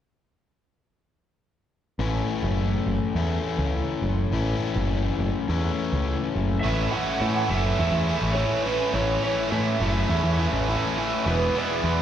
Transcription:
1.99 2.21 A1 medium
1.99 3.15 A2 medium
1.99 3.16 E3 medium
1.99 3.17 A3 medium
1.99 3.17 C#4 medium
1.99 3.18 E4 medium
2.43 2.76 F#1 medium
2.86 2.97 F#1 medium
3.15 3.37 E2 medium
3.15 4.32 A2 medium
3.15 4.32 E3 medium
3.15 4.33 A3 medium
3.15 4.34 C#4 medium
3.15 4.34 E4 medium
3.58 3.81 C#2 medium
4.02 4.24 F#1 medium
4.32 4.54 A1 medium
4.32 5.46 A2 medium
4.32 5.46 E3 medium
4.32 5.47 A3 medium
4.32 5.47 C#4 medium
4.32 5.47 E4 medium
4.76 5.09 F#1 medium
5.19 5.30 F#1 medium
5.48 5.70 E2 medium
5.48 6.62 A2 medium
5.48 6.63 E3 medium
5.48 6.63 A3 medium
5.48 6.63 C#4 medium
5.48 6.63 E4 medium
5.92 6.14 C#2 medium
6.35 6.57 F#1 medium
6.61 6.86 A1 medium
6.61 6.92 A2 medium
6.61 6.93 E3 medium
6.61 6.93 A3 medium
6.61 6.89 E5 medium
6.65 6.93 C#4 medium
6.65 6.94 E4 medium
6.91 7.21 A2 medium
6.91 7.21 E3 medium
6.91 7.22 A3 medium
6.91 7.22 C#4 medium
6.91 7.23 E4 medium
6.91 7.46 F#5 loud
7.21 7.43 A2 medium
7.21 7.49 A2 medium
7.21 7.50 E3 medium
7.21 7.51 A3 medium
7.21 7.51 C#4 medium
7.21 7.51 E4 medium
7.48 7.72 F#1 medium
7.48 7.78 A2 medium
7.48 7.79 E3 medium
7.48 7.79 A3 medium
7.48 8.33 E5 medium
7.52 7.79 C#4 medium
7.52 7.80 E4 loud
7.79 7.90 E2 medium
7.79 8.06 A2 medium
7.79 8.08 E3 medium
7.79 8.07 A3 medium
7.79 8.07 C#4 medium
7.79 8.09 E4 medium
7.92 8.15 E2 medium
8.07 8.35 A2 medium
8.07 8.36 E3 medium
8.07 8.37 A3 medium
8.07 8.37 C#4 medium
8.07 8.38 E4 medium
8.22 8.44 A1 medium
8.33 8.65 A2 medium
8.33 8.66 E3 medium
8.33 8.65 C#5 medium
8.38 8.65 A3 medium
8.38 8.66 C#4 medium
8.38 8.67 E4 medium
8.63 8.93 A2 medium
8.63 8.94 E3 medium
8.63 8.94 A3 medium
8.63 8.94 B4 medium
8.67 8.94 C#4 medium
8.67 8.95 E4 medium
8.93 9.16 A1 medium
8.93 9.21 A2 medium
8.93 9.22 E3 medium
8.93 9.22 A3 medium
8.93 9.23 C#4 medium
8.93 9.23 E4 medium
8.93 9.22 C#5 medium
9.22 9.50 A2 medium
9.22 9.51 E3 medium
9.22 9.51 A3 medium
9.22 9.51 C#4 medium
9.22 9.53 E4 medium
9.22 9.50 C#5 medium
9.51 9.80 A2 medium
9.51 9.74 A2 medium
9.51 9.81 E3 medium
9.51 9.80 A3 medium
9.51 9.81 C#4 medium
9.51 9.82 E4 medium
9.51 10.64 E5 medium
9.80 10.03 F#1 medium
9.80 10.09 A2 medium
9.80 10.10 E3 medium
9.80 10.10 A3 medium
9.80 10.10 C#4 medium
9.80 10.11 E4 medium
10.09 10.21 E2 medium
10.09 10.37 A2 medium
10.09 10.39 E3 medium
10.09 10.38 A3 medium
10.09 10.38 C#4 medium
10.09 10.39 E4 medium
10.23 10.46 E2 medium
10.38 10.67 A2 medium
10.38 10.69 E3 medium
10.38 10.68 A3 medium
10.38 10.69 C#4 medium
10.38 10.70 E4 loud
10.52 10.75 A1 medium
10.68 10.96 A2 medium
10.68 10.98 E3 medium
10.68 10.98 A3 medium
10.68 10.97 C#4 medium
10.68 11.00 E4 medium
10.98 11.25 A2 medium
10.98 11.25 E3 medium
10.98 11.25 A3 medium
10.98 11.25 C#4 medium
10.98 11.27 E4 medium
11.26 11.48 E1 medium
11.26 11.53 E2 medium
11.26 11.54 B2 medium
11.26 11.55 E3 medium
11.26 11.54 G#3 medium
11.26 11.54 B3 medium
11.26 11.56 E4 medium
11.26 11.58 B4 medium
11.55 11.82 E2 medium
11.55 11.83 B2 medium
11.55 11.84 E3 medium
11.55 11.83 G#3 medium
11.55 11.84 B3 medium
11.55 11.84 E4 medium
11.55 12.01 D5 medium
11.83 12.01 E2 medium
11.83 12.01 B2 medium
11.83 12.01 E3 medium
11.83 12.01 G#3 medium
11.83 12.01 B3 medium
11.83 12.01 E4 medium

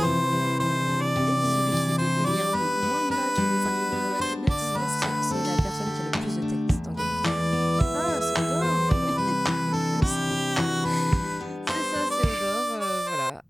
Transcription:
0.00 0.60 E3 medium
0.00 0.10 G#3 soft
0.00 0.91 E4 medium
0.04 1.15 C3 medium
0.04 0.59 C5 medium
0.32 2.27 G3 medium
0.60 1.71 E3 medium
0.60 1.03 C5 medium
0.88 1.99 D4 medium
1.02 1.98 D5 medium
1.16 2.32 C3 medium
1.44 2.32 E4 medium
1.72 2.27 E3 medium
1.98 3.09 D4 soft
1.98 2.27 C5 medium
2.26 3.37 G3 medium
2.26 2.56 D5 medium
2.54 2.81 B3 soft
2.54 3.09 B4 medium
2.82 3.91 B3 medium
3.10 4.19 D4 soft
3.10 4.17 B4 medium
3.37 4.47 G3 medium
3.65 4.53 F#4 medium
3.92 4.53 B3 medium
4.19 5.30 D4 soft
4.19 4.34 C5 medium
4.47 5.57 D3 medium
4.47 4.78 D5 medium
4.47 kick medium
4.75 5.02 A3 soft
4.75 5.34 B4 medium
5.03 6.13 A3 medium
5.03 clap medium
5.30 5.45 C4 soft
5.30 6.15 A4 medium
5.45 6.41 D4 soft
5.58 6.75 D3 medium
5.58 kick medium
5.86 6.75 G4 medium
6.14 6.75 A3 medium
6.14 clap medium
6.42 6.75 D4 medium
6.69 7.79 E2 medium
6.69 kick medium
6.97 8.97 G#3 medium
6.97 7.23 B4 medium
7.24 8.36 E3 medium
7.24 7.81 D5 medium
7.24 clap medium
7.53 8.62 B3 medium
7.80 8.96 E2 medium
7.80 8.20 E5 loud
7.80 kick medium
8.08 8.97 G#4 medium
8.20 8.64 E5 medium
8.36 9.46 E3 medium
8.36 clap medium
8.63 8.96 B3 soft
8.63 8.92 C5 medium
8.90 10.01 C3 medium
8.90 9.19 D5 medium
8.90 kick loud
9.18 11.12 G3 medium
9.18 9.75 B4 medium
9.46 10.56 E3 medium
9.46 clap medium
9.74 10.85 D4 medium
9.74 10.02 A4 medium
10.02 11.19 C3 medium
10.02 10.56 G4 medium
10.02 kick medium
10.31 11.19 G4 medium
10.56 11.13 E3 medium
10.56 10.87 F#4 medium
10.56 clap medium
10.85 11.95 D4 medium
10.85 11.41 B4 medium
11.13 12.29 G3 medium
11.13 kick medium
11.41 11.67 B3 medium
11.68 12.29 B3 medium
11.68 12.07 C5 medium
11.68 clap medium
11.95 12.79 D4 soft
12.10 12.75 D5 loud
12.23 kick medium
12.23 crash medium
12.81 13.10 D5 medium
13.09 13.30 C5 medium

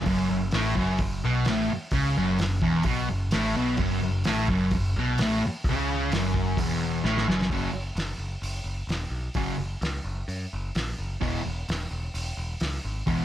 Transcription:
0.06 0.28 F#1 medium
0.06 0.29 F#2 loud
0.06 kick loud
0.06 open hi-hat medium
0.30 0.52 F#1 medium
0.30 0.49 F#2 medium
0.51 0.74 A1 loud
0.51 0.76 A2 loud
0.51 snare loud
0.51 open hi-hat medium
0.75 0.97 F#1 medium
0.75 0.99 F#2 loud
0.75 kick medium
0.98 1.21 F#1 medium
0.98 1.19 F#2 medium
0.98 kick loud
0.98 open hi-hat medium
1.24 1.45 B1 loud
1.24 1.46 B2 loud
1.45 1.68 A1 loud
1.45 snare loud
1.45 open hi-hat medium
1.49 1.70 A2 loud
1.69 muted picked electric bass stroke soft
1.69 muted distorted electric guitar stroke medium
1.91 2.14 C#2 medium
1.91 2.15 C#3 loud
1.91 kick loud
1.91 open hi-hat medium
2.16 2.38 F#1 medium
2.16 2.39 F#2 loud
2.38 2.61 F#1 medium
2.38 2.58 F#2 medium
2.38 snare loud
2.38 open hi-hat medium
2.62 2.84 E1 loud
2.62 2.85 E2 loud
2.62 kick medium
2.83 3.07 B1 medium
2.83 3.08 B2 loud
2.83 kick loud
2.83 open hi-hat medium
3.09 3.31 F#1 medium
3.09 3.28 F#2 medium
3.31 3.54 A1 loud
3.31 3.55 A2 loud
3.31 snare loud
3.31 open hi-hat medium
3.57 3.77 B1 loud
3.57 3.79 B2 loud
3.77 4.00 F#1 medium
3.77 4.00 F#2 loud
3.77 kick loud
3.77 open hi-hat medium
4.02 4.24 F#1 medium
4.02 4.21 F#2 medium
4.24 4.47 A1 loud
4.24 4.48 A2 loud
4.24 snare loud
4.24 open hi-hat medium
4.48 4.70 F#1 loud
4.48 4.71 F#2 loud
4.48 kick medium
4.71 4.93 F#1 medium
4.71 4.92 F#2 medium
4.71 kick loud
4.71 open hi-hat medium
4.96 5.17 B1 loud
4.96 5.19 B2 loud
5.18 5.40 A1 loud
5.18 5.42 A2 loud
5.18 snare loud
5.18 open hi-hat medium
5.42 muted picked electric bass stroke soft
5.47 muted distorted electric guitar stroke medium
5.64 6.08 C#2 loud
5.64 kick loud
5.64 open hi-hat medium
5.69 6.12 C#3 loud
6.11 6.54 F#1 loud
6.11 6.59 F#2 loud
6.11 snare loud
6.11 open hi-hat medium
6.34 kick medium
6.57 7.00 E1 loud
6.57 7.04 E2 loud
6.57 kick loud
6.57 open hi-hat medium
7.04 7.25 A1 loud
7.04 7.27 A2 loud
7.04 snare medium
7.17 snare medium
7.27 7.49 F#1 loud
7.27 7.49 F#2 loud
7.27 snare loud
7.41 snare medium
7.50 7.67 F#1 medium
7.50 7.69 F#2 medium
7.50 7.70 C#3 loud
7.50 7.70 F#3 loud
7.50 kick loud
7.50 open hi-hat medium
7.73 7.90 F#1 medium
7.95 8.12 F#1 medium
7.95 snare loud
7.95 open hi-hat medium
8.18 8.35 F#1 medium
8.42 8.59 F#1 loud
8.42 open hi-hat medium
8.64 8.81 F#1 medium
8.87 9.05 E1 medium
8.87 snare loud
8.87 open hi-hat medium
9.10 9.28 B1 medium
9.34 9.52 F#1 medium
9.34 9.55 F#2 medium
9.34 9.55 C#3 loud
9.34 9.55 F#3 loud
9.34 kick loud
9.34 open hi-hat medium
9.58 9.75 F#1 medium
9.81 9.98 C#2 medium
9.81 snare loud
9.81 open hi-hat medium
10.04 10.22 F#1 medium
10.28 10.45 F#2 medium
10.28 open hi-hat medium
10.53 10.69 F#1 medium
10.75 10.92 A#1 loud
10.75 snare loud
10.75 open hi-hat medium
10.98 11.15 F#1 medium
11.21 11.39 E1 medium
11.21 11.40 E2 loud
11.21 11.40 B2 loud
11.21 11.41 E3 loud
11.21 kick loud
11.21 open hi-hat medium
11.46 11.62 E1 medium
11.68 11.85 E1 loud
11.68 snare loud
11.68 open hi-hat medium
11.91 12.08 E1 medium
12.14 12.31 E1 medium
12.14 open hi-hat medium
12.37 12.54 E1 medium
12.60 12.78 C#2 loud
12.60 snare loud
12.60 open hi-hat medium
12.84 13.01 G#1 medium
13.06 13.23 E1 medium
13.06 13.25 E2 loud
13.06 13.25 B2 loud
13.06 13.25 E3 medium
13.06 kick loud
13.06 open hi-hat medium

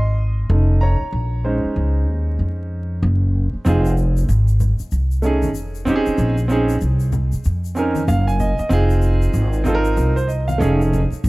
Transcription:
0.00 0.47 G#1 medium
0.00 0.78 D#5 medium
0.00 0.84 C6 medium
0.50 0.98 F1 loud
0.50 0.95 A3 medium
0.50 0.95 C#4 soft
0.50 0.96 D#4 medium
0.81 2.99 C#5 medium
0.81 2.98 A#5 medium
1.01 muted upright bass stroke soft
1.12 1.61 A#1 loud
1.44 3.62 G#3 medium
1.44 3.62 C#4 medium
1.44 3.62 D#4 medium
1.44 3.62 C5 medium
1.64 muted upright bass stroke soft
1.76 2.07 C#2 medium
2.07 2.38 D#2 medium
2.39 2.99 F2 medium
3.03 3.51 F#1 loud
3.53 muted upright bass stroke soft
3.65 4.26 F1 loud
3.65 3.90 C4 medium
3.65 3.90 D#4 medium
3.65 3.91 F4 medium
3.65 3.92 G#4 medium
3.65 shaker medium
3.85 shaker soft
3.97 shaker soft
4.17 shaker medium
4.29 4.77 G#1 medium
4.29 shaker medium
4.48 shaker soft
4.60 low conga medium
4.60 shaker medium
4.79 muted upright bass stroke medium
4.79 shaker medium
4.92 5.55 C2 medium
4.92 shaker medium
5.11 shaker soft
5.22 5.47 A3 medium
5.22 5.48 C#4 medium
5.22 5.49 D#4 medium
5.22 5.49 G#4 medium
5.22 shaker soft
5.43 high conga medium
5.43 shaker soft
5.55 6.04 F1 loud
5.55 shaker medium
5.75 shaker soft
5.85 6.33 C4 medium
5.85 6.34 C#4 medium
5.85 6.35 D#4 medium
5.85 low conga medium
5.85 shaker soft
5.89 5.96 G4 medium
5.96 6.39 G#4 loud
6.06 muted upright bass stroke soft
6.06 shaker soft
6.18 6.78 A#1 loud
6.18 shaker medium
6.38 shaker soft
6.48 6.73 C4 medium
6.48 6.74 C#4 medium
6.48 6.75 D#4 medium
6.48 shaker soft
6.52 6.75 G#4 medium
6.69 shaker medium
6.81 7.30 C2 medium
6.81 shaker medium
7.00 shaker soft
7.12 low conga medium
7.12 shaker soft
7.32 muted upright bass stroke soft
7.32 shaker medium
7.44 8.05 F2 medium
7.44 shaker medium
7.65 shaker soft
7.75 8.00 C4 medium
7.75 8.01 C#4 medium
7.75 8.01 D#4 medium
7.75 8.02 A#4 medium
7.75 8.06 G#5 medium
7.75 shaker soft
7.96 high conga medium
7.96 shaker soft
8.08 8.56 F#1 loud
8.08 8.27 F5 medium
8.08 shaker medium
8.27 8.57 G#5 medium
8.27 shaker soft
8.40 8.58 D#5 medium
8.40 low conga medium
8.40 shaker soft
8.59 8.89 D#5 medium
8.59 muted upright bass stroke soft
8.59 shaker soft
8.69 9.31 F1 loud
8.69 9.60 C4 medium
8.69 9.61 D#4 medium
8.69 9.61 F4 medium
8.69 9.62 G#4 loud
8.69 shaker medium
8.90 shaker soft
9.02 shaker soft
9.22 shaker medium
9.34 9.94 G#1 medium
9.34 shaker medium
9.53 shaker soft
9.64 10.12 C4 medium
9.64 10.13 D#4 medium
9.64 10.13 F4 medium
9.64 low conga medium
9.64 shaker soft
9.68 9.75 A4 medium
9.75 9.96 A#4 loud
9.85 shaker medium
9.97 10.57 C2 medium
9.97 10.16 A#4 medium
9.97 shaker medium
10.16 10.28 C5 medium
10.16 shaker soft
10.28 10.47 D#5 medium
10.28 shaker soft
10.48 10.78 F5 medium
10.48 high conga medium
10.48 shaker soft
10.58 11.09 F1 loud
10.58 10.99 A3 medium
10.58 10.99 C#4 medium
10.58 11.00 D#4 medium
10.58 11.01 G#4 medium
10.58 shaker medium
10.81 shaker soft
10.93 low conga medium
10.93 shaker soft
11.11 muted upright bass stroke soft
11.11 shaker soft
11.24 11.28 A#1 loud
11.24 shaker medium

